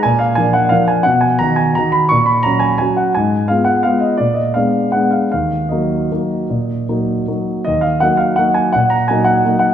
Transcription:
<<
  \new Staff \with { instrumentName = "Grand piano" } { \time 3/4 \key ees \minor \tempo 4 = 169 aes''8 f''8 aes''8 ges''8 f''8 aes''8 | fis''8 aes''8 bes''8 aes''8 bes''8 b''8 | des'''8 ces'''8 bes''8 aes''8 aes''8 ges''8 | aes''4 f''8 ges''8 f''8 ees''8 |
d''8 ees''8 f''4 ges''8 f''8 | f''4 ees''2~ | ees''2 r4 | ees''8 f''8 ges''8 f''8 ges''8 aes''8 |
ges''8 bes''8 aes''8 ges''4 ges''8 | }
  \new Staff \with { instrumentName = "Grand piano" } { \time 3/4 \key ees \minor bes,4 <f d' bes'>4 <f d' bes'>4 | b,4 <dis dis' fis'>4 <dis dis' fis'>4 | bes,4 <ges des' ges'>4 <ges des' ges'>4 | aes,4 <aes ces' f'>4 <aes ces' f'>4 |
bes,4 <aes ces' d'>4 <aes ces' d'>4 | ees,4 <ges bes ees'>4 <ges bes ees'>4 | bes,4 <ges bes ees'>4 <ges bes ees'>4 | ees,4 <ges bes ees'>4 <ges bes ees'>4 |
bes,4 <ges bes ees'>4 <ges bes ees'>4 | }
>>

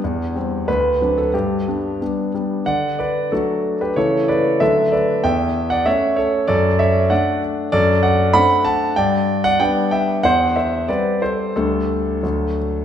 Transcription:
<<
  \new Staff \with { instrumentName = "Grand piano" } { \time 2/4 \key g \major \tempo 4 = 94 r4 b'8. a'16 | g'4 r4 | \key d \major <d'' fis''>8 <b' d''>8 <fis' a'>8. <g' b'>16 | <a' cis''>8 <b' d''>8 <a' e''>8 <b' d''>8 |
<e'' g''>8. <d'' fis''>16 <cis'' e''>8 <a' cis''>8 | <a' d''>8 <cis'' e''>8 <d'' fis''>8 r8 | \key d \mixolydian <a' d''>8 <d'' fis''>8 <fis'' b''>8 <fis'' a''>8 | <d'' g''>8. <d'' fis''>16 <d'' g''>8 <e'' g''>8 |
<c'' fis''>8 <c'' e''>8 <b' d''>8 <a' c''>8 | <d' a'>4. r8 | }
  \new Staff \with { instrumentName = "Grand piano" } { \time 2/4 \key g \major e,8 <g c'>8 d,8 <fis c' d'>8 | g,8 <g b d'>8 <g b d'>8 <g b d'>8 | \key d \major d4 <fis a d'>4 | <cis e a e'>4 <d fis a d'>4 |
e,4 <a cis'>4 | fis,4 <a d'>4 | \key d \mixolydian fis,4 <a c' d'>4 | g,4 <g b d'>4 |
e,4 <g c'>4 | <d, g a>4 <d, fis a d'>4 | }
>>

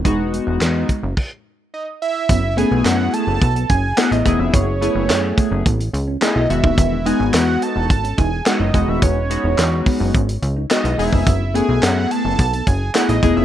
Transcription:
<<
  \new Staff \with { instrumentName = "Analog synth lead" } { \time 4/4 \key fis \dorian \tempo 4 = 107 r2. dis''8 e''8~ | e''8 gis''8 fis''8 a''4 gis''8 fis''16 dis''8 e''16 | cis''2 r4 dis''8 e''8~ | e''8 gis''8 fis''8 a''4 gis''8 fis''16 dis''8 e''16 |
cis''2 r4 dis''8 e''8~ | e''8 gis''8 fis''8 a''4 gis''8 fis''16 dis''8 e''16 | }
  \new Staff \with { instrumentName = "Clean electric guitar" } { \time 4/4 \key fis \dorian gis16 r16 gis16 r8 b16 gis16 r2 r16 | b16 r16 cis'16 r8. a16 r8 b16 cis'16 r8 e'16 r16 cis'16 | b16 r8 cis'16 r8 a16 r16 b16 r8 cis'16 r16 e'16 r16 dis'16 | e'16 r16 dis'16 r8. b16 r8 cis'16 dis'16 r8 e'16 r16 dis'16 |
e'16 r8 dis'16 r8 b16 r16 cis'16 r8 dis'16 r16 e'16 r16 dis'16 | b16 r16 cis'16 r8. a16 r8 b16 cis'16 r8 e'16 r16 cis'16 | }
  \new Staff \with { instrumentName = "Analog polysynth" } { \time 4/4 \key fis \dorian <gis b dis' fis'>4. r2 r8 | r8 <a b e' gis'>4. r4 <a b e' gis'>8 <a b e' gis'>8~ | <a b e' gis'>16 r16 <a b e' gis'>4. r4 <a b e' gis'>8 <dis gis b fis'>8~ | <dis gis b fis'>8 <gis b dis' fis'>4. r4 <gis b dis' fis'>8 <gis b dis' fis'>8~ |
<gis b dis' fis'>16 r16 <gis b dis' fis'>4. r4 <gis b dis' fis'>8 <gis b dis' gis'>8 | r8 <a b e' gis'>4. r4 <a b e' gis'>8 <a b e' gis'>8 | }
  \new Staff \with { instrumentName = "Analog synth bass" } { \clef bass \time 4/4 \key fis \dorian e,,8. e,,16 e,8 r16 fis,,16 r2 | fis,,8. b,,16 fis,8 r16 fis,,16 b,,8 fis,,8 r16 a,,16 e,,16 eis,,16 | fis,,8. fis,,16 fis,8 r16 fis,,16 a,,8 cis,8 r16 b,,16 e,,16 dis,,16 | e,,8. gis,,16 e,8 r16 e,,16 gis,,8 e,,8 r16 fis,,16 e,,16 dis,,16 |
e,,8. e,,16 e,8 r16 fis,,16 gis,,8 cis,8 r16 b,,16 e,,16 eis,,16 | fis,,8. b,,16 fis,8 r16 fis,,16 b,,8 fis,,8 r16 a,,16 e,,16 eis,,16 | }
  \new DrumStaff \with { instrumentName = "Drums" } \drummode { \time 4/4 <hh bd>8 hh8 <hc hh sn>8 <hh bd>8 <cymc bd>4 r4 | <hh bd>8 hh8 <hc hh sn>8 hh8 <hh bd>16 hh16 <hh bd>8 <hc hh sn>16 hh16 <hh bd>8 | <hh bd>8 hh8 <hc hh sn>8 <hh bd>8 <hh bd>16 hh16 hh8 <hc hh sn>8 hh16 bd16 | <hh bd>8 hh8 <hc hh sn>8 hh8 <hh bd>16 hh16 <hh bd>8 <hc hh sn>8 <hh bd>8 |
<hh bd>8 hh8 <hc hh sn>8 <hho bd>8 <hh bd>16 hh16 hh8 <hc hh sn>16 hh16 hho16 bd16 | <hh bd>8 hh8 <hc hh sn>8 hh8 <hh bd>16 hh16 <hh bd>8 <hc hh sn>16 hh16 <hh bd>8 | }
>>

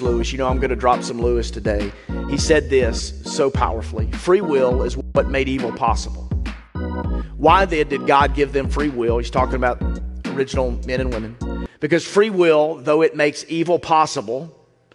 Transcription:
<<
  \new Staff \with { instrumentName = "Tonewheel organ" } { \time 4/4 \key bes \phrygian \tempo 4 = 103 <f bes des' bes'>16 r8 <f bes des' bes'>16 r8 <f bes des' bes'>16 r4. r16 <f bes des' bes'>8 | <ges bes ees' bes'>16 r8 <ges bes ees' bes'>16 r8 <ges bes ees' bes'>16 r4. r16 <ges bes ees' bes'>8 | <fis b dis' b'>16 r8 <fis b dis' b'>16 r8 <fis b dis' b'>16 r4. r16 <fis b dis' b'>8 | <ges ces' ees' aes'>16 r8 <ges ces' ees' aes'>16 r8 <ges ces' ees' aes'>16 r2 r16 |
<f bes des' bes'>16 r8 <f bes des' bes'>16 r8 <f bes des' bes'>16 r4. r16 <f bes des' bes'>8 | }
  \new Staff \with { instrumentName = "808-style bass" } { \clef bass \time 4/4 \key bes \phrygian bes,,8. ces,8. r8 bes,,8. des,16 r8 bes,,8 | ees,8. des,8. r8 ees,8. ees,16 r4 | b,,8. des,8. r8 b,,8. dis,16 r8 dis,8 | aes,,8. ges,,8. r8 aes,,8. aes,,16 r4 |
bes,,8. ces,8. r8 bes,,8. des,16 r8 bes,,8 | }
  \new DrumStaff \with { instrumentName = "Drums" } \drummode { \time 4/4 bd8. bd16 r8 <hc sn>8 bd8. bd16 <hc sn>4 | bd8. bd16 r4 bd8. bd16 <hc sn>8. sn16 | bd8. bd16 r8 <hc sn>8 bd8. bd16 <hc sn>4 | bd8. bd16 r4 bd8. bd16 <hc sn>8 bd8 |
<hh bd>16 hh16 hh16 bd16 hh8 <hc hh sn>8 <hh bd>8 hh16 bd16 <hc hh sn>8 hh8 | }
>>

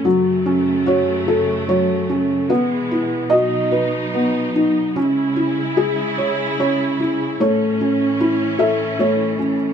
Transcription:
<<
  \new Staff \with { instrumentName = "Felt piano" } { \time 3/4 \key fis \dorian \tempo 4 = 74 << { r4 cis''4 cis''4 | b'4 dis''4. r8 | r2 cis''4 | cis''4. e''8 cis''8. r16 | } \\ { fis8 cis'8 fis'8 a'8 fis8 cis'8 | b8 e'8 fis'8 b'8 b8 dis'8 | cis'8 e'8 gis'8 cis''8 cis'8 e'8 | a8 cis'8 e'8 a'8 a8 cis'8 | } >> }
  \new Staff \with { instrumentName = "String section" } { \clef bass \time 3/4 \key fis \dorian << { <cis a>2. | <e gis>4 <fis dis'>2 | <gis e'>2. | <e cis'>2. | } \\ { fis,2. | b,2. | cis2. | a,2. | } >> }
>>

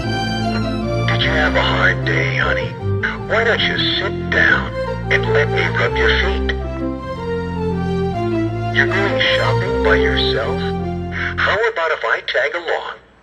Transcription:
<<
  \new Staff \with { instrumentName = "Violin section" } { \time 3/4 \key f \major \tempo 4 = 156 g'''4 f'''8 e'''8 d'''4 | d'''4 c'''4 e''8 c''8 | c'''8 bes''8 g''8 a''8 g''4 | f''8 e''8 f''4 e''8 c''8 |
c'''8 bes''8 g''8 a''8 g''8 bes''8 | a''4 g''4 e''8 c''8 | c'''8 bes''4 a''8 g''4 | f''8 e''8 f''4 e''8 c''8 |
c'''8 bes''4 a''8 g''4 | g''4 f''4 r4 | }
  \new Staff \with { instrumentName = "Violin section" } { \time 3/4 \key f \major g''4 f''8 e''8 d''4 | d''4 c''4 e''8 c''8 | c'''8 bes''8 g''8 a''8 g''4 | f''8 e''8 f''4 e''8 c''8 |
c'''8 bes''8 g''8 a''8 g''8 bes''8 | a''4 g''4 e''8 c''8 | c'''8 bes''4 a''8 g''4 | f''8 e''8 f''4 e''8 c''8 |
c'''8 bes''4 a''8 g''4 | g''4 f''4 r4 | }
  \new Staff \with { instrumentName = "Viola section" } { \time 3/4 \key f \major << { f'2.~ | f'2 e'8 c'8 | c''8 bes'8 g'8 a'8 g'4 | f'8 e'8 f'4 e'8 c'8 |
c''8 bes'8 g'8 a'8 g'8 bes'8 | a'4 g'4 e'8 c'8 | c''8 bes'4 a'8 g'4 | f'8 e'8 f'4 e'8 c'8 |
c''8 bes'4 a'8 g'4 | g'4 f'4 r4 | } \\ { c8 f8 a8 c'8 d8 f8 | c8 f8 a8 f8 c8 e8 | r2. | r2. |
r2. | r2. | r2. | r2. |
r2. | r2. | } >> }
  \new Staff \with { instrumentName = "Cello section" } { \clef bass \time 3/4 \key f \major a,2 bes,4 | c2~ c8 r8 | c8 bes,8 g,8 a,8 g,4 | f,8 e,8 f,4 e,8 c,8 |
bes,2. | c2~ c8 r8 | f,2. | a,2. |
bes,4 c2 | f,2~ f,8 r8 | }
  \new Staff \with { instrumentName = "Double bass section" } { \clef bass \time 3/4 \key f \major a,,2 bes,,4 | c,2~ c,8 r8 | c,8 bes,,8 g,,8 a,,8 g,,4 | f,,8 e,,8 f,,4 e,,8 c,8 |
bes,,2. | c,2~ c,8 r8 | f,,2. | a,,2. |
bes,,4 c,2 | f,,2~ f,,8 r8 | }
>>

